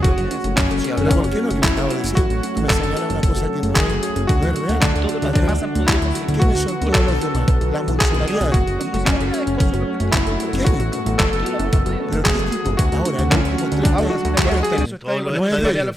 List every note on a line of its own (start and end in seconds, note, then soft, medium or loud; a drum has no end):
0.03 0.15 F#1 loud
0.03 6.38 F#3 medium
0.03 6.38 A3 medium
0.03 4.25 C#4 medium
0.03 0.53 F#4 medium
0.03 4.25 F#4 medium
0.03 0.15 A4 medium
0.03 kick loud
0.03 closed hi-hat medium
0.18 0.29 F#1 medium
0.18 0.24 F#4 medium
0.18 closed hi-hat soft
0.31 0.41 C#4 medium
0.31 closed hi-hat medium
0.44 0.55 F#1 medium
0.44 0.51 A3 loud
0.44 closed hi-hat soft
0.56 0.68 F#1 loud
0.56 0.70 F#3 medium
0.56 1.07 C#4 medium
0.56 kick loud
0.56 clap loud
0.56 closed hi-hat medium
0.71 0.82 F#1 medium
0.71 0.77 A4 medium
0.71 closed hi-hat soft
0.84 0.97 F#4 medium
0.84 closed hi-hat medium
0.97 1.08 F#1 medium
0.97 1.08 C#4 medium
0.97 closed hi-hat soft
1.09 1.22 F#1 loud
1.09 1.59 C#4 medium
1.09 1.21 A4 medium
1.09 kick loud
1.09 closed hi-hat medium
1.24 1.35 F#1 medium
1.24 1.30 F#4 medium
1.24 closed hi-hat soft
1.37 1.48 C#4 medium
1.50 1.61 F#1 medium
1.50 1.57 A3 medium
1.50 closed hi-hat soft
1.62 1.75 F#1 loud
1.62 1.76 F#3 medium
1.62 2.18 E4 medium
1.62 kick loud
1.62 clap loud
1.62 closed hi-hat medium
1.77 1.88 F#1 medium
1.77 1.83 A4 medium
1.77 closed hi-hat soft
1.90 2.03 F#4 medium
1.90 closed hi-hat medium
2.03 2.14 F#1 medium
2.03 2.14 C#4 medium
2.03 closed hi-hat soft
2.15 2.28 A1 loud
2.15 2.71 F#4 loud
2.15 2.27 A4 medium
2.15 kick loud
2.15 closed hi-hat medium
2.30 2.41 A1 medium
2.30 2.36 F#4 medium
2.30 closed hi-hat soft
2.43 2.54 C#4 medium
2.43 closed hi-hat medium
2.57 2.68 A1 medium
2.57 2.63 A3 loud
2.57 closed hi-hat soft
2.68 2.81 F#1 loud
2.68 2.83 F#3 medium
2.68 3.79 A4 loud
2.68 kick loud
2.68 clap loud
2.68 closed hi-hat medium
2.83 2.94 F#1 medium
2.83 2.89 A4 medium
2.83 closed hi-hat soft
2.96 3.09 F#4 medium
2.96 closed hi-hat medium
3.10 3.21 F#1 medium
3.10 3.20 C#4 medium
3.10 closed hi-hat soft
3.23 3.34 F#1 loud
3.23 3.33 A4 medium
3.23 kick loud
3.23 closed hi-hat medium
3.36 3.47 F#1 medium
3.36 3.43 F#4 medium
3.36 closed hi-hat soft
3.50 3.60 C#4 medium
3.63 3.74 F#1 medium
3.63 3.69 A3 loud
3.63 closed hi-hat soft
3.74 3.87 F#1 loud
3.74 3.89 F#3 medium
3.74 4.30 G#4 loud
3.74 kick loud
3.74 clap loud
3.74 closed hi-hat medium
3.89 4.00 F#1 medium
3.89 3.96 A4 medium
3.89 closed hi-hat soft
4.03 4.15 F#4 medium
4.03 closed hi-hat medium
4.16 4.27 F#1 medium
4.16 4.26 C#4 medium
4.16 closed hi-hat soft
4.27 4.40 D2 loud
4.27 8.50 D3 medium
4.27 4.83 F#4 loud
4.27 8.50 F#4 medium
4.27 4.40 A4 medium
4.27 kick loud
4.27 closed hi-hat medium
4.42 4.53 D2 medium
4.42 4.49 F#4 medium
4.42 closed hi-hat soft
4.56 4.66 D4 medium
4.56 closed hi-hat medium
4.69 4.80 D2 medium
4.69 4.75 A3 loud
4.69 closed hi-hat soft
4.80 4.93 D2 loud
4.80 4.95 F#3 medium
4.80 5.32 D4 medium
4.80 kick loud
4.80 clap loud
4.80 closed hi-hat medium
4.96 5.06 D2 medium
4.96 5.02 A4 medium
4.96 closed hi-hat soft
5.09 5.22 F#4 medium
5.09 closed hi-hat medium
5.22 5.33 D2 medium
5.22 5.33 D4 medium
5.22 closed hi-hat soft
5.33 5.46 D2 loud
5.33 5.84 D4 loud
5.33 5.46 A4 medium
5.33 kick loud
5.33 closed hi-hat medium
5.49 5.60 D2 medium
5.49 5.55 F#4 medium
5.49 closed hi-hat soft
5.62 5.72 D4 medium
5.75 5.86 D2 medium
5.75 5.82 A3 medium
5.75 closed hi-hat soft
5.87 5.99 D2 loud
5.87 6.01 F#3 medium
5.87 6.42 E4 medium
5.87 kick loud
5.87 clap loud
5.87 closed hi-hat medium
6.02 6.13 D2 medium
6.02 6.08 A4 medium
6.02 closed hi-hat soft
6.15 6.28 F#4 medium
6.15 closed hi-hat medium
6.28 6.39 D2 medium
6.28 6.39 D4 medium
6.28 closed hi-hat soft
6.40 6.53 B1 loud
6.40 8.52 F#3 medium
6.40 8.52 B3 medium
6.40 6.95 F#4 loud
6.40 6.52 B4 medium
6.40 kick loud
6.40 closed hi-hat medium
6.55 6.66 D2 medium
6.55 6.61 F#4 medium
6.55 closed hi-hat soft
6.68 6.79 D4 medium
6.68 closed hi-hat medium
6.81 6.92 D2 medium
6.81 6.88 B3 loud
6.81 closed hi-hat soft
6.93 7.06 B1 loud
6.93 7.07 F#3 medium
6.93 8.03 A4 loud
6.93 kick loud
6.93 clap loud
6.93 closed hi-hat medium
7.08 7.19 B1 medium
7.08 7.14 B4 medium
7.08 closed hi-hat soft
7.21 7.34 F#4 medium
7.21 closed hi-hat medium
7.34 7.45 B1 medium
7.34 7.45 D4 medium
7.34 closed hi-hat soft
7.48 7.59 B1 loud
7.48 7.58 B4 medium
7.48 kick loud
7.48 closed hi-hat medium
7.61 7.72 B1 medium
7.61 7.67 F#4 medium
7.61 closed hi-hat soft
7.74 7.81 B4 medium
7.87 7.99 B1 medium
7.87 7.94 D4 medium
7.87 closed hi-hat soft
7.99 8.12 B1 loud
7.99 8.55 G#4 medium
7.99 8.11 B4 medium
7.99 kick loud
7.99 clap loud
7.99 closed hi-hat medium
8.14 8.25 B1 medium
8.14 8.25 F#3 medium
8.14 closed hi-hat soft
8.27 8.38 D4 medium
8.27 closed hi-hat medium
8.41 8.52 B1 medium
8.41 8.47 B3 medium
8.41 closed hi-hat soft
8.52 8.65 F#1 loud
8.52 12.75 F#3 medium
8.52 14.87 A3 medium
8.52 10.64 C#4 medium
8.52 9.08 F#4 medium
8.52 12.75 F#4 medium
8.52 8.64 A4 medium
8.52 kick loud
8.52 closed hi-hat medium
8.67 8.78 F#1 medium
8.67 8.74 F#4 medium
8.67 closed hi-hat soft
8.81 8.91 C#4 medium
8.81 closed hi-hat medium
8.94 9.05 F#1 medium
8.94 9.00 A3 loud
8.94 closed hi-hat soft
9.05 9.18 F#1 loud
9.05 9.20 F#3 medium
9.05 9.57 C#4 medium
9.05 kick loud
9.05 clap loud
9.05 closed hi-hat medium
9.20 9.31 F#1 medium
9.20 9.27 A4 medium
9.20 closed hi-hat soft
9.34 9.46 F#4 medium
9.34 closed hi-hat medium
9.47 9.58 F#1 medium
9.47 9.57 C#4 medium
9.47 closed hi-hat soft
9.58 9.71 F#1 loud
9.58 10.14 C#4 medium
9.58 9.71 A4 medium
9.58 kick loud
9.58 closed hi-hat medium
9.74 9.84 F#1 medium
9.74 9.80 F#4 medium
9.74 closed hi-hat soft
9.87 9.97 C#4 medium
10.00 10.11 F#1 medium
10.00 10.06 A3 loud
10.00 closed hi-hat soft
10.11 10.24 F#1 loud
10.11 10.26 F#3 medium
10.11 10.67 E4 medium
10.11 kick loud
10.11 clap loud
10.11 closed hi-hat medium
10.26 10.37 F#1 medium
10.26 10.33 A4 medium
10.26 closed hi-hat soft
10.40 10.53 F#4 medium
10.40 closed hi-hat medium
10.53 10.64 F#1 medium
10.53 10.64 C#4 medium
10.53 closed hi-hat soft
10.64 10.77 A1 loud
10.64 12.77 B3 medium
10.64 11.20 F#4 loud
10.64 10.77 A4 medium
10.64 kick loud
10.64 closed hi-hat medium
10.80 10.91 A1 medium
10.80 10.86 F#4 medium
10.80 closed hi-hat soft
10.93 11.04 C#4 medium
10.93 closed hi-hat medium
11.06 11.17 A1 medium
11.06 11.13 A3 loud
11.06 closed hi-hat soft
11.18 11.31 F#1 loud
11.18 11.32 F#3 medium
11.18 12.21 A4 medium
11.18 kick loud
11.18 clap loud
11.18 closed hi-hat medium
11.33 11.44 F#1 medium
11.33 11.39 A4 medium
11.33 closed hi-hat soft
11.46 11.59 F#4 medium
11.46 closed hi-hat medium
11.59 11.70 F#1 medium
11.59 11.70 C#4 medium
11.59 closed hi-hat soft
11.73 11.84 F#1 loud
11.73 11.83 A4 medium
11.73 kick loud
11.73 closed hi-hat medium
11.86 11.97 F#1 medium
11.86 11.92 F#4 medium
11.86 closed hi-hat soft
11.99 12.10 C#4 medium
12.12 12.23 F#1 medium
12.12 12.19 A3 loud
12.12 closed hi-hat soft
12.24 12.37 F#1 loud
12.24 12.38 F#3 medium
12.24 12.80 G#4 medium
12.24 kick loud
12.24 clap loud
12.24 closed hi-hat medium
12.39 12.50 F#1 medium
12.39 12.45 A4 medium
12.39 closed hi-hat soft
12.52 12.65 F#4 medium
12.52 closed hi-hat medium
12.66 12.77 F#1 medium
12.66 12.76 C#4 medium
12.66 closed hi-hat soft
12.77 12.90 D2 loud
12.77 14.87 D3 medium
12.77 14.87 F#3 medium
12.77 13.33 F#4 medium
12.77 14.87 F#4 medium
12.77 12.89 A4 medium
12.77 kick loud
12.77 closed hi-hat medium
12.92 13.03 D2 medium
12.92 12.98 F#4 medium
12.92 closed hi-hat soft
13.05 13.16 D4 medium
13.05 closed hi-hat medium
13.19 13.30 D2 medium
13.19 13.25 A3 loud
13.19 closed hi-hat soft
13.30 13.43 D2 loud
13.30 13.44 F#3 medium
13.30 13.86 C#4 medium
13.30 kick loud
13.30 clap loud
13.30 closed hi-hat medium
13.45 13.56 D2 medium
13.45 13.51 A4 medium
13.45 closed hi-hat soft
13.58 13.71 F#4 medium
13.58 closed hi-hat medium
13.72 13.83 D2 medium
13.72 13.82 D4 medium
13.72 closed hi-hat soft
13.83 13.96 D2 loud
13.83 14.12 D4 medium
13.83 13.95 A4 medium
13.83 kick loud
13.83 closed hi-hat medium
13.98 14.09 D2 medium
13.98 14.05 F#4 medium
13.98 closed hi-hat soft
14.10 14.22 D4 medium
14.10 14.65 F#4 medium
14.25 14.36 D2 medium
14.25 14.31 A3 loud
14.25 closed hi-hat soft
14.38 14.49 D2 loud
14.38 14.51 F#3 medium
14.38 kick loud
14.38 clap loud
14.38 closed hi-hat loud
14.51 14.62 D2 medium
14.51 14.58 A4 medium
14.51 closed hi-hat soft
14.63 14.77 F#4 medium
14.63 14.87 G#4 loud
14.63 closed hi-hat medium
14.78 14.87 D2 medium
14.78 14.87 D4 medium
14.78 closed hi-hat soft